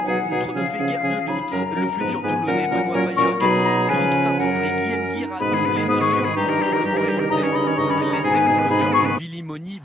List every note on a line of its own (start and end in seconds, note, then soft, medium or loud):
0.07 0.18 B2 medium
0.07 0.18 F#3 soft
0.07 0.18 D#4 soft
0.07 0.18 G#4 medium
0.07 0.46 F#5 medium
0.30 0.42 B2 soft
0.30 0.42 F#3 soft
0.30 0.41 D#4 soft
0.30 0.42 G#4 soft
0.47 0.53 F#5 soft
0.54 0.66 C#3 soft
0.54 0.66 F3 soft
0.54 0.65 C#4 soft
0.54 0.67 G#4 soft
0.54 1.29 F5 medium
0.79 0.91 C#3 soft
0.79 0.90 F3 soft
0.79 0.90 C#4 soft
0.79 0.90 G#4 soft
1.02 1.14 C#3 soft
1.02 1.15 F3 soft
1.02 1.14 C#4 soft
1.02 1.14 G#4 soft
1.27 1.39 C#3 soft
1.27 1.39 F3 soft
1.27 1.38 D#4 soft
1.27 1.38 G#4 soft
1.27 1.53 B5 medium
1.51 1.63 F#2 medium
1.51 1.63 F#3 soft
1.51 1.62 C#4 medium
1.51 1.63 A#4 soft
1.51 2.23 A#5 medium
1.75 1.87 F#2 soft
1.75 1.87 F#3 soft
1.75 1.86 C#4 soft
1.75 1.87 A#4 soft
1.99 2.11 G#2 medium
1.99 2.11 F3 soft
1.99 2.11 B3 soft
1.99 2.10 B4 soft
2.23 2.35 G#2 medium
2.23 2.35 F3 soft
2.23 2.34 B3 soft
2.23 2.34 B4 soft
2.23 2.46 G#5 medium
2.46 2.58 A#2 medium
2.46 2.58 F#3 medium
2.46 2.57 C#4 medium
2.46 2.58 A#4 medium
2.46 2.93 F#5 medium
2.70 2.82 A#2 medium
2.70 2.82 F#3 medium
2.70 2.81 C#4 medium
2.70 2.82 A#4 soft
2.94 3.05 A#2 medium
2.94 3.05 F#3 medium
2.94 3.04 C#4 medium
2.94 3.05 A#4 medium
2.94 3.00 C#5 medium
3.16 3.29 A#2 medium
3.16 3.29 F#3 medium
3.16 3.28 C#4 medium
3.16 3.28 A#4 medium
3.16 3.22 C#6 loud
3.40 3.87 B2 medium
3.40 3.91 F#3 medium
3.40 3.91 D#4 medium
3.40 3.91 G#4 medium
3.40 3.67 B5 loud
3.65 3.87 A#5 loud
3.88 4.39 C#3 medium
3.88 4.41 F3 medium
3.88 4.38 C#4 medium
3.88 4.39 B4 medium
3.88 4.37 G#5 loud
4.38 5.14 F#2 medium
4.38 5.16 F#3 medium
4.38 4.84 C#4 medium
4.38 5.14 A#4 medium
4.38 4.88 F#5 medium
4.90 5.17 C#4 medium
5.15 5.39 D#4 medium
5.39 5.83 G#2 medium
5.39 5.54 B2 medium
5.39 5.54 B3 medium
5.39 5.55 B4 medium
5.39 5.84 B5 medium
5.52 5.67 D#3 medium
5.52 5.66 G#3 medium
5.52 5.67 G#4 medium
5.64 5.78 B2 medium
5.64 5.77 B3 medium
5.64 5.79 B4 medium
5.76 5.88 D#3 medium
5.76 5.87 G#3 medium
5.76 5.88 G#4 medium
5.88 6.30 G#2 medium
5.88 6.02 B2 medium
5.88 6.01 B3 medium
5.88 6.03 B4 medium
5.88 6.00 D#6 medium
5.99 6.15 D#3 medium
5.99 6.12 G#3 medium
5.99 6.15 G#4 medium
5.99 6.23 C#6 medium
6.11 6.26 B2 medium
6.11 6.25 B3 medium
6.11 6.26 B4 medium
6.23 6.35 D#3 soft
6.23 6.34 G#3 medium
6.23 6.36 G#4 medium
6.23 6.35 B5 medium
6.35 6.78 G2 medium
6.35 6.49 G3 medium
6.35 6.48 D#4 medium
6.35 6.51 G4 medium
6.35 7.05 A#5 medium
6.47 6.61 D#3 medium
6.47 6.60 G4 medium
6.47 6.63 A#4 medium
6.59 6.72 G3 medium
6.59 6.72 D#4 medium
6.59 6.74 G4 medium
6.70 6.82 D#3 medium
6.70 6.82 G4 medium
6.70 6.84 A#4 medium
6.82 7.25 G2 medium
6.82 6.97 G3 medium
6.82 6.96 D#4 medium
6.82 6.98 G4 medium
6.94 7.09 D#3 medium
6.94 7.08 G4 medium
6.94 7.10 A#4 medium
7.06 7.20 G3 medium
7.06 7.19 D#4 medium
7.06 7.21 G4 medium
7.17 7.29 D#3 medium
7.17 7.29 G4 medium
7.17 7.31 A#4 medium
7.29 7.72 G2 medium
7.29 7.43 C#3 medium
7.29 7.42 D#4 medium
7.29 7.45 D#5 medium
7.29 7.36 A#5 loud
7.41 7.55 D#3 medium
7.41 7.54 C#4 medium
7.41 7.57 C#5 medium
7.52 7.66 C#3 medium
7.52 7.66 D#4 medium
7.52 7.69 D#5 medium
7.52 7.78 B5 medium
7.64 7.76 D#3 medium
7.64 7.76 C#4 medium
7.64 7.78 C#5 medium
7.76 8.18 G2 medium
7.76 7.91 C#3 medium
7.76 7.89 D#4 medium
7.76 7.92 D#5 medium
7.76 7.88 C#6 medium
7.88 8.01 D#3 medium
7.88 8.01 C#4 medium
7.88 8.03 C#5 medium
7.88 8.11 B5 medium
7.99 8.13 C#3 medium
7.99 8.12 D#4 medium
7.99 8.14 D#5 medium
8.11 8.23 D#3 medium
8.11 8.22 C#4 medium
8.11 8.23 C#5 medium
8.11 8.17 A#5 medium
8.23 8.64 G#2 medium
8.23 8.37 B2 medium
8.23 8.35 D#4 medium
8.23 8.37 G#4 medium
8.23 8.69 G#5 loud
8.34 8.48 D#3 medium
8.34 8.47 B3 medium
8.34 8.48 B4 medium
8.46 8.59 B2 medium
8.46 8.59 D#4 medium
8.46 8.60 G#4 medium
8.58 8.69 D#3 medium
8.58 8.69 B3 medium
8.58 8.70 B4 medium
8.70 9.11 G#2 medium
8.70 8.83 B2 medium
8.70 8.83 D#4 medium
8.70 8.83 G#4 medium
8.70 8.93 B5 loud
8.81 8.95 D#3 medium
8.81 8.95 B3 medium
8.81 8.94 B4 medium
8.93 9.06 B2 medium
8.93 9.07 D#4 medium
8.93 9.07 G#4 medium
8.93 8.99 C#6 loud
9.05 9.16 D#3 medium
9.05 9.16 B3 medium
9.05 9.17 B4 medium